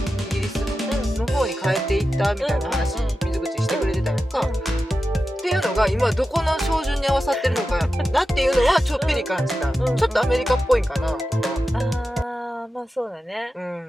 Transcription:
Already playing: A3 D4 G4 D5
0.06 G2, kick, snare, closed hi-hat
0.19 snare, closed hi-hat
0.31 G2, kick, snare, closed hi-hat
0.43 snare, closed hi-hat
0.55 G1 A3 D4 G4 D5, kick, snare, closed hi-hat
0.67 snare, closed hi-hat
0.79 snare, closed hi-hat
0.92 G1, snare, closed hi-hat
1.04 A#1, open hi-hat
1.16 B1, closed hi-hat
1.28 C2 E4 G4 C5, kick, closed hi-hat, crash
1.40 closed hi-hat
1.52 closed hi-hat
1.64 C3 E4 G4 C5 D5, closed hi-hat
1.76 E5, snare, clap, closed hi-hat
1.88 C2, closed hi-hat
2.00 C3, kick, closed hi-hat
2.13 E5, closed hi-hat
2.25 kick, closed hi-hat
2.37 closed hi-hat
2.49 C2 E4 G4 B4 G5, kick, closed hi-hat
2.61 closed hi-hat
2.73 C2 G5, snare, clap, closed hi-hat
2.85 closed hi-hat
2.97 G#1, closed hi-hat
3.09 closed hi-hat
3.21 A1 E4 A4 C5, kick, closed hi-hat
3.34 closed hi-hat
3.45 E5, closed hi-hat
3.57 A2 E4 A4 C5, closed hi-hat
3.70 C5, snare, clap, closed hi-hat
3.82 A1, closed hi-hat
3.94 A2, kick, closed hi-hat
4.06 C5, closed hi-hat
4.18 kick, closed hi-hat
4.31 closed hi-hat
4.42 A1 E4 A4 B4 E5, kick, closed hi-hat
4.54 closed hi-hat
4.66 A1, snare, clap, closed hi-hat
4.79 closed hi-hat
4.91 G1 G4 A4 D5, kick, closed hi-hat
5.03 closed hi-hat
5.15 C5, kick, closed hi-hat
5.27 closed hi-hat
5.39 closed hi-hat
5.51 G2 G4 A4 D5, closed hi-hat
5.63 E5, snare, clap, closed hi-hat
5.75 G1, closed hi-hat
5.87 G2, kick, closed hi-hat
6.00 E5, closed hi-hat
6.12 kick, closed hi-hat
6.24 closed hi-hat
6.36 D2 G4 A4 E5 G5, kick, closed hi-hat
6.48 closed hi-hat
6.60 G1 G5, snare, clap, closed hi-hat
6.72 closed hi-hat
6.84 E1, closed hi-hat
6.96 closed hi-hat
7.08 F1 F4 A4 C5 F5, kick, closed hi-hat
7.21 closed hi-hat
7.32 E5, closed hi-hat
7.45 F2 F4 A4 C5, closed hi-hat
7.57 F5, snare, clap, closed hi-hat
7.69 F1, closed hi-hat
7.81 F2, kick, closed hi-hat
7.93 G5, closed hi-hat
8.05 kick, closed hi-hat
8.18 closed hi-hat
8.29 F1 F4 A4 C5 F5, kick, closed hi-hat
8.41 closed hi-hat
8.53 F1, snare, clap, closed hi-hat
8.66 closed hi-hat
8.78 B1, kick, open hi-hat
8.90 closed hi-hat
9.02 C2 E4 G4 C5, kick, closed hi-hat
9.14 closed hi-hat
9.26 closed hi-hat
9.38 C3 E4 G4 C5 D5, closed hi-hat
9.50 E5, snare, clap, closed hi-hat
9.62 C2, closed hi-hat
9.74 C3, kick, closed hi-hat
9.87 E5, closed hi-hat
9.99 kick, closed hi-hat
10.11 closed hi-hat
10.23 C2 E4 G4 D5 G5, kick, closed hi-hat
10.35 closed hi-hat
10.47 C2 G5, snare, clap, closed hi-hat
10.59 closed hi-hat
10.71 G#1, closed hi-hat
10.84 closed hi-hat
10.95 A1 E4 A4 C5, kick, closed hi-hat
11.08 closed hi-hat
11.20 E5, closed hi-hat
11.32 A2 E4 A4 C5, closed hi-hat
11.44 C5, snare, clap, closed hi-hat
11.56 A1, closed hi-hat
11.68 A2, kick, closed hi-hat
11.80 C5, closed hi-hat
11.92 kick, closed hi-hat
12.05 closed hi-hat
12.16 A1 E4 A4 C5 E5, kick, closed hi-hat

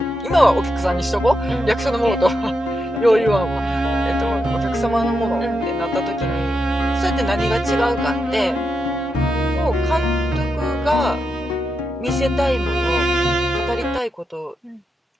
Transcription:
Already playing: C#2 C#3 F4 G#4 C5 F5
0.00 C#4, frame drum
0.30 C#2 C#3 C#4 C5 F5 G5, frame drum
0.90 C4 G#4
1.19 C4, frame drum
1.48 frame drum
1.78 G#4
2.07 C4
2.38 frame drum
2.66 F4
2.96 C#4, frame drum
3.25 C#2 C#4 G#4, frame drum
3.85 A#4 D#5
4.14 C#4
4.44 C4, frame drum
4.74 A#3 G#4
5.03 C#4
5.33 frame drum
5.61 D#4 F4
5.92 C#4, frame drum
6.20 C#2 C#4 C5, frame drum
6.80 G#4
7.10 C4
7.38 F4, frame drum
7.67 C#4 G#4
7.97 C4 C#4
8.26 C4, frame drum
8.56 C#4 F4
8.85 C#4, frame drum
9.14 C#2 B2 A#3 D#4 A#4 D#5, frame drum
9.35 A#4
9.55 C#5
9.72 F4 F#4
10.03 A#3, frame drum
10.32 D#4, frame drum
10.60 C#4 F#4, frame drum
10.90 B3 D#4
11.21 frame drum
11.50 F#4, frame drum
11.79 C#4, frame drum
12.07 C#2 C#3 C4 F4 C5 F5, frame drum
12.66 G#4
12.96 C4, frame drum
13.25 frame drum
13.55 G#4
13.83 C#4 C5

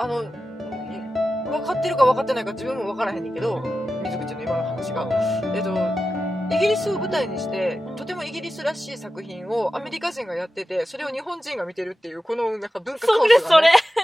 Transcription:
0.03 D3 B4
0.34 A3 D4 C#5
0.60 D5
0.72 F#5
0.87 A3 D4
1.15 E5
1.45 A3 D4 D5
1.74 C#3 E5
2.02 A3 E4 A4
2.57 A3 E4
3.12 A3 E4
3.37 C3 B4
3.64 A3 D4 C5
3.88 D5
4.05 F#5
4.19 A3 D4
4.47 B2 E5
4.78 G3 D4 D5
5.11 A2 E5
5.42 F#3 D4 D5
5.76 E5
5.97 F#5
6.14 F#3 D4
6.51 A2 E5
6.80 D3
6.95 G3 A3 C#4
7.09 F#4
7.23 A4
7.37 D5

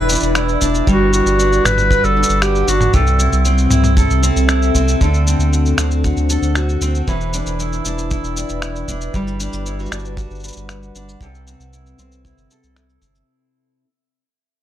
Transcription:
Already playing: E1 E3 E4 B4 D5 G5
0.09 D4, shaker
0.12 shaker
0.15 shaker
0.17 shaker
0.20 E1, shaker
0.23 shaker
0.35 E4, finger snap, shaker
0.49 shaker
0.61 E1 D4, kick, shaker
0.75 shaker
0.87 G1 G3 F#4, kick, shaker
1.13 F#4, shaker
1.26 G1, shaker
1.39 D4, shaker
1.53 shaker
1.64 G1 F#4 B4, finger snap, mid tom, shaker
1.78 F#5, mid tom, shaker
1.90 B4, kick, shaker
2.04 G1 A4, shaker
2.17 D4
2.23 shaker
2.29 G1, shaker
2.42 F#4 G4, finger snap, shaker
2.55 shaker
2.68 G1 D4 F#4, shaker
2.81 mid tom, shaker
2.94 C2 C3 C4 A4, kick, shaker
3.07 shaker
3.19 E4, shaker
3.31 C2 A4, shaker
3.45 C4, shaker
3.58 shaker
3.68 C2 E4 E5, mid tom, shaker
3.84 mid tom, shaker
3.97 A4, kick, shaker
4.10 C2, shaker
4.23 C4, shaker
4.36 C2, shaker
4.49 E4, finger snap, shaker
4.62 shaker
4.75 C2 C4, kick, shaker
4.88 shaker
5.01 D2 D3 D4 A4, kick, shaker
5.14 shaker
5.27 C4, shaker
5.39 D2, shaker
5.53 F#4, shaker
5.66 shaker
5.72 C5 F#5
5.78 D2 C4, finger snap, shaker
5.91 shaker
6.04 F#4, kick, shaker
6.17 D2, shaker
6.30 A4, shaker
6.42 D2, shaker
6.55 F#4, finger snap, shaker
6.69 shaker
6.81 D2 C4, shaker
6.95 shaker
7.08 E1 E3 E4 B4, kick, shaker
7.21 shaker
7.31 D4 D5, shaker
7.46 E1 B4, shaker
7.59 E4, shaker
7.73 shaker
7.85 E1 D4, shaker
7.98 G5, shaker
8.11 E4, kick, shaker
8.23 E1, shaker
8.37 B4, shaker
8.49 E1, shaker
8.62 E4, finger snap, shaker
8.76 shaker
8.88 E1 D4, kick, shaker
9.01 shaker
9.13 G1 G3 B4, kick, shaker
9.27 shaker
9.40 D4, shaker
9.53 G1, shaker
9.66 E4, shaker
9.79 F#4, shaker
9.86 shaker
9.92 G1 D4, finger snap, shaker
10.05 F#5, shaker
10.17 F#4, kick, shaker
10.30 G1, shaker
10.35 shaker
10.40 shaker
10.44 B4, shaker
10.48 shaker
10.53 G1, shaker
10.57 shaker
10.69 F#4, finger snap, shaker
10.83 shaker
10.95 G1 D4, shaker
11.09 shaker
11.20 C2 C3 C4 A4, kick, shaker
11.35 shaker
11.47 C4, shaker
11.56 C2 A4
11.61 shaker
11.73 E4, shaker
11.86 shaker
11.98 C2 C4, shaker
12.12 E5, shaker
12.25 E4, kick, shaker
12.38 G1, shaker
12.51 A4, shaker
12.63 C2, shaker
12.76 E4, finger snap, shaker
12.89 shaker
13.02 G1 C4, kick, shaker
13.15 shaker

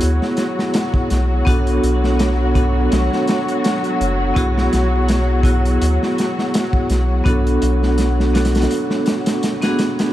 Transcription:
Already playing: F#3 B3 E4 F#4 G#4
0.01 D2, closed hi-hat
0.22 snare
0.37 snare, closed hi-hat
0.59 snare
0.74 snare, closed hi-hat
0.94 kick
1.10 B1, snare, closed hi-hat
1.45 B1 B3 D4 F#4 A4, kick, closed hi-hat
1.67 closed hi-hat
1.83 B1, closed hi-hat
2.04 snare
2.19 snare, closed hi-hat
2.54 B3 D4 F#4 A4, kick, closed hi-hat
2.92 B1, snare, closed hi-hat
3.13 snare
3.28 snare, closed hi-hat
3.48 closed hi-hat
3.64 snare, closed hi-hat
3.84 closed hi-hat
4.00 F#1, closed hi-hat
4.34 B1 B3 E4 F#4 G#4, kick, closed hi-hat
4.58 snare
4.73 B1, snare, closed hi-hat
5.08 snare, closed hi-hat
5.43 B3 E4 F#4 G#4, kick, closed hi-hat
5.65 closed hi-hat
5.82 D2, closed hi-hat
6.03 snare
6.18 snare, closed hi-hat
6.39 snare
6.54 snare, closed hi-hat
6.73 kick
6.90 B1, snare, closed hi-hat
7.24 B1 B3 D4 F#4 A4, kick, closed hi-hat
7.47 closed hi-hat
7.62 B1, closed hi-hat
7.83 snare
7.98 snare, closed hi-hat
8.20 snare
8.33 B3 D4 F#4 A4, snare, closed hi-hat
8.45 snare, closed hi-hat
8.55 snare, closed hi-hat
8.62 snare, closed hi-hat
8.71 closed hi-hat
8.90 snare
9.06 snare, closed hi-hat
9.26 snare, closed hi-hat
9.43 snare, closed hi-hat
9.62 B3 D4 F#4 G#4, snare, closed hi-hat
9.79 snare, closed hi-hat
9.99 snare, closed hi-hat

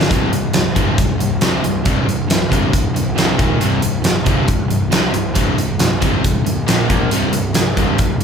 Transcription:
Already playing: G3 D4 A4
0.01 snare
0.09 C1 C2 G2 C3, kick, closed hi-hat
0.31 C1 C2 G2, closed hi-hat
0.53 C1 C2 G2, snare, closed hi-hat
0.75 G1 C2 G2 C3, kick, closed hi-hat
0.97 C1 C2 G2, kick, closed hi-hat
1.18 C1 C2 G2, closed hi-hat
1.41 C2 G2 C3, snare, closed hi-hat
1.64 C1 C2 G2, closed hi-hat
1.85 C1 C2 G2 C3, kick, closed hi-hat
2.07 C1 C2 G2, closed hi-hat
2.30 C1 C2 G2, snare, closed hi-hat
2.50 G1 C2 G2 C3, kick, closed hi-hat
2.72 C1 C2 G2, kick, closed hi-hat
2.95 C1 C2 G2, closed hi-hat
3.17 C2 G2 C3, snare, closed hi-hat
3.38 D#1 D#2 A#2 D#3, kick, closed hi-hat
3.59 C1 C2 G2 C3, closed hi-hat
3.82 C1 C2 G2, closed hi-hat
4.04 C1 C2 G2, snare, closed hi-hat
4.26 G1 C2 G2 C3, kick, closed hi-hat
4.48 C1 C2 G2, kick, closed hi-hat
4.70 C1 C2 G2, closed hi-hat
4.91 C2 G2 C3, snare, closed hi-hat
5.14 C1 C2 G2, closed hi-hat
5.34 C1 C2 G2 C3, kick, closed hi-hat
5.57 C1 C2 G2, closed hi-hat
5.79 C1 C2 G2, snare, closed hi-hat
6.00 G1 C2 G2 C3, kick, closed hi-hat
6.22 C1 C2 G2, kick, closed hi-hat
6.45 C1 C2 G2, closed hi-hat
6.66 A#1 A#2 F3 A#3, snare, closed hi-hat
6.88 A#1 A#2 F3 A#3, kick, closed hi-hat
7.11 C1 C2 G2 C3, closed hi-hat
7.33 C1 C2 G2, closed hi-hat
7.53 C1 C2 G2, snare, closed hi-hat
7.76 G1 C2 G2 C3, kick, closed hi-hat
7.98 C1 C2 G2, kick, closed hi-hat
8.20 C1 C2, closed hi-hat

